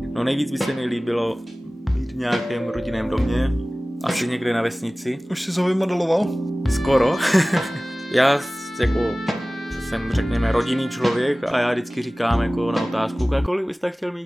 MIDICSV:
0, 0, Header, 1, 5, 480
1, 0, Start_track
1, 0, Key_signature, -1, "major"
1, 0, Tempo, 869565
1, 1755, Time_signature, 4, 2, 24, 8
1, 7432, End_track
2, 0, Start_track
2, 0, Title_t, "Muted trumpet"
2, 0, Program_c, 0, 59
2, 3685, Note_on_c, 0, 74, 113
2, 4162, Note_on_c, 0, 72, 112
2, 4170, Note_off_c, 0, 74, 0
2, 4643, Note_on_c, 0, 69, 101
2, 4651, Note_off_c, 0, 72, 0
2, 5126, Note_on_c, 0, 67, 98
2, 5134, Note_off_c, 0, 69, 0
2, 5600, Note_off_c, 0, 67, 0
2, 5606, Note_on_c, 0, 65, 88
2, 6298, Note_off_c, 0, 65, 0
2, 7432, End_track
3, 0, Start_track
3, 0, Title_t, "Synth keys"
3, 0, Program_c, 1, 88
3, 0, Control_c, 1, 64, 127
3, 0, Note_on_c, 1, 53, 73
3, 0, Note_on_c, 1, 57, 72
3, 0, Note_on_c, 1, 60, 75
3, 0, Note_on_c, 1, 64, 67
3, 0, Note_on_c, 1, 67, 81
3, 559, Note_off_c, 1, 53, 0
3, 561, Note_off_c, 1, 57, 0
3, 564, Note_off_c, 1, 60, 0
3, 565, Note_off_c, 1, 64, 0
3, 586, Note_off_c, 1, 67, 0
3, 1279, Note_on_c, 1, 74, 65
3, 1283, Note_on_c, 1, 65, 50
3, 1424, Note_off_c, 1, 74, 0
3, 1426, Note_off_c, 1, 65, 0
3, 1434, Note_on_c, 1, 72, 66
3, 1436, Note_on_c, 1, 64, 54
3, 1660, Note_off_c, 1, 72, 0
3, 1661, Note_off_c, 1, 64, 0
3, 1677, Note_on_c, 1, 69, 55
3, 1680, Note_on_c, 1, 60, 51
3, 1748, Note_on_c, 1, 53, 76
3, 1752, Note_off_c, 1, 60, 0
3, 1754, Note_on_c, 1, 58, 74
3, 1759, Note_on_c, 1, 60, 71
3, 1762, Control_c, 1, 64, 0
3, 1762, Note_on_c, 1, 62, 70
3, 1768, Note_on_c, 1, 67, 83
3, 1844, Control_c, 1, 64, 127
3, 1902, Note_off_c, 1, 69, 0
3, 2478, Note_off_c, 1, 53, 0
3, 2481, Note_off_c, 1, 58, 0
3, 2484, Note_off_c, 1, 60, 0
3, 2485, Note_off_c, 1, 62, 0
3, 2488, Note_off_c, 1, 67, 0
3, 3431, Note_on_c, 1, 53, 79
3, 3435, Note_on_c, 1, 58, 71
3, 3440, Note_on_c, 1, 60, 72
3, 3444, Note_on_c, 1, 62, 73
3, 3448, Note_on_c, 1, 67, 86
3, 3631, Note_off_c, 1, 53, 0
3, 3633, Note_off_c, 1, 58, 0
3, 3636, Note_off_c, 1, 60, 0
3, 3638, Note_off_c, 1, 62, 0
3, 3640, Note_off_c, 1, 67, 0
3, 3668, Note_on_c, 1, 53, 70
3, 3673, Note_on_c, 1, 57, 68
3, 3679, Note_on_c, 1, 60, 70
3, 3681, Note_on_c, 1, 64, 70
3, 3682, Control_c, 1, 64, 0
3, 3687, Note_on_c, 1, 67, 82
3, 3784, Control_c, 1, 64, 127
3, 4399, Note_off_c, 1, 53, 0
3, 4401, Note_off_c, 1, 57, 0
3, 4404, Note_off_c, 1, 60, 0
3, 4405, Note_off_c, 1, 64, 0
3, 4408, Note_off_c, 1, 67, 0
3, 4868, Note_on_c, 1, 53, 77
3, 4872, Note_on_c, 1, 57, 68
3, 4877, Note_on_c, 1, 60, 68
3, 4882, Note_on_c, 1, 64, 71
3, 4886, Note_on_c, 1, 68, 70
3, 4922, Note_on_c, 1, 69, 82
3, 4927, Note_off_c, 1, 68, 0
3, 5434, Note_off_c, 1, 53, 0
3, 5436, Note_off_c, 1, 57, 0
3, 5439, Note_off_c, 1, 60, 0
3, 5441, Note_off_c, 1, 64, 0
3, 5461, Note_off_c, 1, 69, 0
3, 5586, Note_on_c, 1, 53, 77
3, 5591, Note_on_c, 1, 58, 69
3, 5595, Note_on_c, 1, 60, 65
3, 5601, Note_on_c, 1, 62, 70
3, 5603, Control_c, 1, 64, 0
3, 5606, Note_on_c, 1, 67, 87
3, 5699, Control_c, 1, 64, 127
3, 6317, Note_off_c, 1, 53, 0
3, 6320, Note_off_c, 1, 58, 0
3, 6322, Note_off_c, 1, 60, 0
3, 6325, Note_off_c, 1, 62, 0
3, 6327, Note_off_c, 1, 67, 0
3, 6789, Note_on_c, 1, 53, 94
3, 6796, Note_on_c, 1, 58, 92
3, 6798, Note_on_c, 1, 60, 91
3, 6803, Note_on_c, 1, 62, 84
3, 6809, Note_on_c, 1, 65, 103
3, 7354, Note_off_c, 1, 53, 0
3, 7358, Note_off_c, 1, 58, 0
3, 7359, Note_off_c, 1, 60, 0
3, 7362, Note_off_c, 1, 62, 0
3, 7365, Note_off_c, 1, 65, 0
3, 7432, End_track
4, 0, Start_track
4, 0, Title_t, "Sub bass"
4, 0, Program_c, 2, 38
4, 1516, Note_on_c, 2, 29, 78
4, 1719, Note_off_c, 2, 29, 0
4, 1756, Note_on_c, 2, 34, 101
4, 1959, Note_off_c, 2, 34, 0
4, 3675, Note_on_c, 2, 29, 112
4, 3879, Note_off_c, 2, 29, 0
4, 5354, Note_on_c, 2, 29, 84
4, 5558, Note_off_c, 2, 29, 0
4, 5596, Note_on_c, 2, 34, 107
4, 5799, Note_off_c, 2, 34, 0
4, 7275, Note_on_c, 2, 36, 85
4, 7432, Note_off_c, 2, 36, 0
4, 7432, End_track
5, 0, Start_track
5, 0, Title_t, "Drums"
5, 314, Note_on_c, 9, 42, 54
5, 334, Note_on_c, 9, 38, 100
5, 369, Note_off_c, 9, 42, 0
5, 390, Note_off_c, 9, 38, 0
5, 809, Note_on_c, 9, 42, 75
5, 864, Note_off_c, 9, 42, 0
5, 1033, Note_on_c, 9, 36, 83
5, 1089, Note_off_c, 9, 36, 0
5, 1272, Note_on_c, 9, 42, 59
5, 1283, Note_on_c, 9, 38, 103
5, 1327, Note_off_c, 9, 42, 0
5, 1338, Note_off_c, 9, 38, 0
5, 1754, Note_on_c, 9, 36, 116
5, 1765, Note_on_c, 9, 42, 69
5, 1810, Note_off_c, 9, 36, 0
5, 1820, Note_off_c, 9, 42, 0
5, 2233, Note_on_c, 9, 42, 59
5, 2254, Note_on_c, 9, 38, 113
5, 2289, Note_off_c, 9, 42, 0
5, 2310, Note_off_c, 9, 38, 0
5, 3675, Note_on_c, 9, 36, 121
5, 3686, Note_on_c, 9, 42, 78
5, 3730, Note_off_c, 9, 36, 0
5, 3741, Note_off_c, 9, 42, 0
5, 3936, Note_on_c, 9, 82, 53
5, 3991, Note_off_c, 9, 82, 0
5, 4155, Note_on_c, 9, 42, 60
5, 4176, Note_on_c, 9, 38, 120
5, 4210, Note_off_c, 9, 42, 0
5, 4231, Note_off_c, 9, 38, 0
5, 4409, Note_on_c, 9, 82, 45
5, 4465, Note_off_c, 9, 82, 0
5, 4649, Note_on_c, 9, 42, 86
5, 4704, Note_off_c, 9, 42, 0
5, 4874, Note_on_c, 9, 36, 90
5, 4886, Note_on_c, 9, 82, 49
5, 4930, Note_off_c, 9, 36, 0
5, 4941, Note_off_c, 9, 82, 0
5, 5113, Note_on_c, 9, 42, 68
5, 5125, Note_on_c, 9, 38, 109
5, 5169, Note_off_c, 9, 42, 0
5, 5180, Note_off_c, 9, 38, 0
5, 5361, Note_on_c, 9, 82, 49
5, 5416, Note_off_c, 9, 82, 0
5, 5595, Note_on_c, 9, 36, 124
5, 5607, Note_on_c, 9, 42, 75
5, 5650, Note_off_c, 9, 36, 0
5, 5662, Note_off_c, 9, 42, 0
5, 5855, Note_on_c, 9, 82, 54
5, 5910, Note_off_c, 9, 82, 0
5, 6074, Note_on_c, 9, 42, 63
5, 6095, Note_on_c, 9, 38, 116
5, 6130, Note_off_c, 9, 42, 0
5, 6151, Note_off_c, 9, 38, 0
5, 6329, Note_on_c, 9, 82, 48
5, 6384, Note_off_c, 9, 82, 0
5, 6569, Note_on_c, 9, 42, 89
5, 6624, Note_off_c, 9, 42, 0
5, 6793, Note_on_c, 9, 36, 88
5, 6804, Note_on_c, 9, 82, 50
5, 6848, Note_off_c, 9, 36, 0
5, 6859, Note_off_c, 9, 82, 0
5, 7033, Note_on_c, 9, 42, 65
5, 7044, Note_on_c, 9, 38, 113
5, 7088, Note_off_c, 9, 42, 0
5, 7099, Note_off_c, 9, 38, 0
5, 7281, Note_on_c, 9, 82, 51
5, 7336, Note_off_c, 9, 82, 0
5, 7432, End_track
0, 0, End_of_file